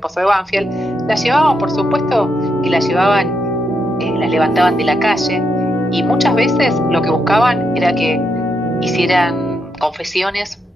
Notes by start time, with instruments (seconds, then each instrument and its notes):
0.53 tuba B1, trombone F#3, euphonium B3, french horn section D4, flugelhorn F#4
0.94 trombone E3
1.33 trombone D3, euphonium D4, flugelhorn E4, french horn section F#4
1.74 flugelhorn D4
2.12 trombone D3, euphonium D4, french horn section F#4, flugelhorn A4
2.51 euphonium C#4
2.88 trombone E3, euphonium B3, french horn section G4
2.92 flugelhorn G4
3.29 trombone F#3
3.68 trombone G3, french horn section E4, flugelhorn G4
4.06 flugelhorn A4
4.42 trombone A3, flugelhorn G4
4.78 trombone G3
5.16 tuba B1, trombone F#3, euphonium D4, french horn section D4, flugelhorn F#4
5.54 french horn section B3
5.89 euphonium D4, flugelhorn F#4
6.27 flugelhorn A4
6.65 trombone E3, euphonium B3, french horn section D4, flugelhorn G4
7.04 trombone D3
7.42 trombone F#3, euphonium A#3, french horn section C#4, flugelhorn F#4
7.80 flugelhorn F#4
8.22 trombone F#3, french horn section F#4
8.63 trombone E3
9.05 trombone F#3, euphonium C#4, flugelhorn E4, french horn section E4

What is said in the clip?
pozo de Banfield, las llevaban, por supuesto, que las llevaban, eh, las levantaban de la calle, y muchas veces lo que buscaban era que hicieran confesiones,